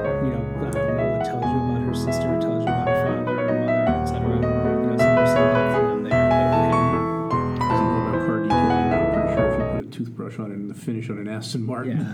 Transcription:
<<
  \new Staff \with { instrumentName = "Grand piano" } { \time 3/4 \key cis \minor \tempo 4 = 150 cis''4. cis''16 dis''16 e''8 fis''8 | \key e \major gis''4. e''4. | fis''8 cis''8 dis''8 b'16 cis''16 dis''8 e''8 | fis''4. dis''4. |
e''8 b'8 cis''8 b'8 gis'8 r8 | e''8 gis''8 a''8 cis'''4. | c'''8. b''16 a''4. r8 | gis''8 fis''8 e''8 dis''8 cis''8 dis''8 | }
  \new Staff \with { instrumentName = "Grand piano" } { \clef bass \time 3/4 \key cis \minor cis,4 <e gis gis'>4 <e gis gis'>4 | \key e \major <e,, e,>4 <e gis e'>4 <e gis e'>4 | <e,, e,>4 <fis b dis'>4 <fis b dis'>4 | <dis,, dis,>4 <a b fis'>4 <a b fis'>4 |
<e,, e,>4 <gis b gis'>4 <gis b>4 | <e,, e,>4 <e e' a'>4 <e e' a'>4 | <e,, e,>4 <e e' c''>4 <e e' c''>4 | <e,, e, e e' b'>4 <cis,, cis, e e' a'>4 <b,,, b,, fis b a'>4 | }
>>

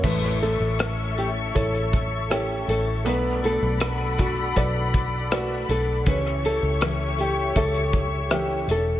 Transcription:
<<
  \new Staff \with { instrumentName = "String section" } { \time 4/4 \key a \mixolydian \tempo 4 = 80 <a' cis'' e'' cis'''>1 | <a' d'' fis'' b''>1 | <g' cis'' e'' cis'''>1 | }
  \new Staff \with { instrumentName = "Nylon-string guitar" } { \time 4/4 \key a \mixolydian b'8 a'4 g'8 a'4 g'8 a'8 | b'8 a'4 fis'4. fis'8 a'8 | b'8 a'4 g'8 a'4 g'8 a'8 | }
  \new Staff \with { instrumentName = "Upright piano" } { \time 4/4 \key a \mixolydian a2 <e' a' cis''>4 <e' a' cis''>4 | b2 <a' b' d''>4 <a' b' d''>4 | cis'2 <g' cis'' e''>4 <g' cis'' e''>4 | }
  \new Staff \with { instrumentName = "Steel-string acoustic guitar" } { \time 4/4 \key a \mixolydian <a, e a cis' e' a'>8 <a cis' e' a'>8 <a cis' e' a'>8 <a cis' e' a'>4. <a cis' e' a'>8 <a cis' e' a'>8 | <b, fis a d' fis'>8 <a d' fis'>8 <fis a d' fis'>8 <a d' fis'>4. <fis a d' fis'>8 <a d' fis'>8 | <cis e cis' e' g'>8 <cis' e' g'>8 <e cis' e' g'>8 <cis' e' g'>4. <e cis' e' g'>8 <cis' e' g'>8 | }
  \new Staff \with { instrumentName = "Fingered electric bass" } { \clef bass \time 4/4 \key a \mixolydian a,,8. a,,4~ a,,16 a,,4. a,,8 | b,,8. b,,4~ b,,16 b,,4. b,,8 | cis,8. cis,4~ cis,16 cis,4. e,,8 | }
  \new DrumStaff \with { instrumentName = "Drums" } \drummode { \time 4/4 <cymc bd>16 ss16 hh8 <hh ss>8 hh8 <hh bd>16 hh16 <hh bd>8 <hh ss>8 hh8 | hh8 hh8 <hh ss>8 <hh bd>8 <hh bd>8 <hh bd>8 <hh ss>8 hh8 | <hh bd>16 ss16 hh8 <hh ss>8 hh8 <hh bd>16 hh16 <hh bd>8 <hh ss>8 hh8 | }
>>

